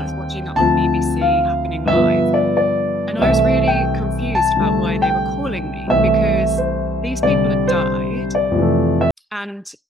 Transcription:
Already playing: D#2 D3 D#3 G3 C4 G5
0.55 D2 D3 F3 A5
0.60 C4
1.21 F5
1.85 G2 D3 E5
1.92 F3 B3
2.34 D5
2.57 D5
3.19 C2 C3 E5
3.26 E3 A3
3.68 G5
4.35 A5
4.57 D3 G3 A3
5.02 G5
5.87 C2 C3 E5
5.94 E3 A3
6.58 C5
7.23 C3 D3 G3 D5
7.67 C5
8.35 D5
8.51 F2 C3
8.58 E3 A3
9.01 E5

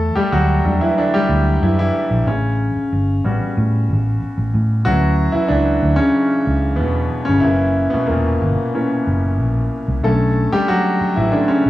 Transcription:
Already playing: A3 A4
0.15 G3 G4, muted fingered electric bass stroke
0.32 D2 F#3 F#4
0.65 E2 G3 D4 F#4
0.81 E3 E4
0.98 D3 D4
1.14 G3 G4
1.29 D2
1.62 F#2 E3 E4
1.79 E3 E4
2.11 A#1
2.27 A1 C#3 C#4
2.76 muted fingered electric bass stroke
2.92 G1
3.24 A1 G3 B3 C#4 F#4
3.57 A2
3.89 A1
4.22 muted fingered electric bass stroke
4.37 A1
4.54 A2
4.85 D2 E3 F#3 C#4 F#4
5.32 E3 E4, muted fingered electric bass stroke
5.48 C#2 E3 D4
5.83 D2
5.96 C#3 C#4
6.47 C#2
6.76 E2 B3
6.80 B2
7.25 G1 C#4
7.29 C#3
7.40 F#1 E3 A#3 C#4 E4
7.90 B2 B3, muted fingered electric bass stroke
8.06 E1 A#2 A#3
8.42 G1
8.74 E3 A#3 C#4
9.07 F#1
9.40 A#1
9.88 C2
10.03 B1 D3 A3 C#4 A4
10.52 G3 G4, muted fingered electric bass stroke
10.68 F#3 F#4
11.01 muted fingered electric bass stroke
11.16 A1 E3 E4
11.32 D3 A3 C#4 D4
11.48 C#3 C#4
11.66 B1

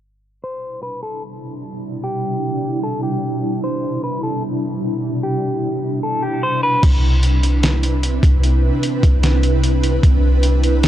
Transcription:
0.43 B2 C3 G3 D4 E4 C5
0.83 B4
1.03 A4
2.04 G4
2.83 A4
3.03 G4
3.64 C5
4.04 B4
4.23 A4
5.23 G4
6.03 A4
6.22 G4
6.43 C5
6.63 B4
6.83 C2 C3 C4 D4 E4 B4, kick, closed hi-hat, crash
7.23 closed hi-hat
7.43 closed hi-hat
7.63 snare, closed hi-hat
7.83 closed hi-hat
8.03 closed hi-hat
8.23 C2, kick, closed hi-hat
8.44 closed hi-hat
8.83 closed hi-hat
9.03 C2, kick, closed hi-hat
9.23 snare, closed hi-hat
9.43 closed hi-hat
9.64 closed hi-hat
9.84 closed hi-hat
10.03 C2, kick, closed hi-hat
10.43 closed hi-hat
10.64 closed hi-hat
10.83 snare, closed hi-hat

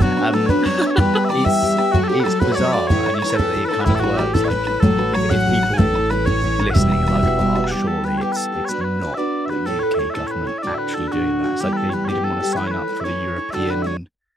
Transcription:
0.00 B2 F#3 B3 C#4 D4 F#4, bodhran
0.17 B3 C#4 D4, bodhran
0.33 F#3 B3 C#4 D4 A4, bodhran
0.46 B3 C#4 D4 B4 C#5, bodhran
0.51 B2 F#3
0.65 F#3 B3 C#4 D4 C#5, bodhran
0.81 B3 C#4 D4, bodhran
0.87 C#5 E5
0.95 E3 G3 B3 G4 B4, bodhran
1.13 G3 B3 G4, bodhran
1.25 E5
1.29 E3 G3 B3 G4 D5, bodhran
1.44 E3 G3 B3 G4 E5, bodhran
1.61 E3 G3 B3 G4, bodhran
1.77 G3 B3 G4, bodhran
1.92 F#3 A3 C#4 F#4, bodhran
2.04 A4
2.08 C#4 F#4 G4
2.12 A3
2.20 A4 B4
2.25 F#3 A3 C#4 F#4 A4, bodhran
2.40 F#3 A3 C#4 F#4 B4, bodhran
2.52 C#5 D5 E5
2.57 F#3 A3 C#4 F#4 C#5, bodhran
2.68 D5 E5
2.73 A3 C#4 F#4 D5, bodhran
2.87 A2 E3 C#4 C#5, bodhran
2.91 A3 E4
3.06 A3 C#4 E4, bodhran
3.14 E5
3.19 E3 C#5, bodhran
3.23 A3 C#4 E4 C#5
3.30 bodhran
3.35 A3 C#4 E4 A4
3.39 A2 E3, bodhran
3.53 E3 A3 C#4 E4, bodhran
3.65 A4 B4
3.70 A3 C#4 E4 A4, bodhran
3.80 B4, bodhran
3.85 A1 A2 E3 A3 C#4 E4, bodhran
3.95 A4
4.00 C#4 E4 F#4
4.04 A3 F#4, bodhran
4.17 E3 A3 C#4 E4 G4, bodhran
4.34 A2 E3 A3 C#4 E4 A4, bodhran
4.44 B4 C#5
4.50 E3 A3 C#4 E4 B4, bodhran
4.67 A3 C#4 E4, bodhran
4.80 A1 A2 F#3 A3 C#4 A4, bodhran
4.84 F#4
4.98 A3 C#4 F#4 B4, bodhran
5.13 F#3 A3 C#4 F#4 C#5, bodhran
5.30 A2 F#3 A3 C#4 F#4 F#5, bodhran
5.46 F#3 A3 C#4 F#4, bodhran
5.62 A3 C#4 F#4, bodhran
5.74 G#5
5.78 A1 A2 E3 A3 C#4 E4 A4, bodhran
5.93 A3 C#4 E4, bodhran
6.10 E3 A3 C#4 E4 B4, bodhran
6.25 A2 E3 A3 C#4 E4 C#5, bodhran
6.41 E3 A3 C#4 E4, bodhran
6.58 A3 C#4 E4, bodhran
6.70 E5 F#5
6.75 E1 E3 G3 B3 F#4 E5, bodhran
6.90 G3 B3 F#4, bodhran
7.06 E3 G3 B3 F#4, bodhran
7.16 bodhran
7.23 E3 G3 B3 F#4, bodhran
7.39 E3 G3 B3 F#4, bodhran
7.55 G3 B3 F#4, bodhran
7.64 F#5, bodhran
7.71 E3 G3 B3 G4
7.87 A4
8.04 E3 G3 B3 G4 B4
8.17 G4 C#5
8.22 E3 G3 B3
8.32 B4
8.36 A4
8.52 G3 B3 G4
8.65 B4 C#5
8.69 B3 D4 F#4 B4
8.81 B4 C#5
9.01 B3 D4 F#4 B4
9.14 F#4 B4 D5 E5
9.19 B3 D4
9.45 E5
9.49 D4 F#4 B4
9.66 A2 A3 C#4 E4 A4
9.79 B4 C#5
9.94 E5
9.99 A3 C#4 E4 A4 C#5
10.10 A4 E5
10.15 A2 A3 C#4 E4 A4
10.27 B4 C#5
10.47 C#4 E4 A4 C#5
10.58 E5
10.62 D2 A2 D3 A3 D4 F#4 D5
10.74 B4 E5
10.94 D3 A3 D4 F#4 A4
11.08 A3 F#4 B4
11.12 D2 A2 D3 D4 F#4
11.44 D3 A3 D4 F#4
11.60 E3 G3 B3 G4
11.73 A4 B4
11.89 E3 G3 B4 C#5
11.94 B3 G4
12.05 G4 C#5
12.09 E3 G3 B3 G4
12.24 A4
12.40 G3 B3 G4
12.53 E3 B4 C#5
12.57 A3 C#4 E4
12.67 C#5
12.71 B4
12.88 E3 A3 C#4 E4
13.00 C#5 E5
13.05 E3 A3 C#4 E4
13.36 A3 C#4 E4
13.50 D2 A2 D3 A3 D4 F#4 A4 E5
13.70 B4
13.82 D3 A3 E5
13.87 D4 F#4 C#5

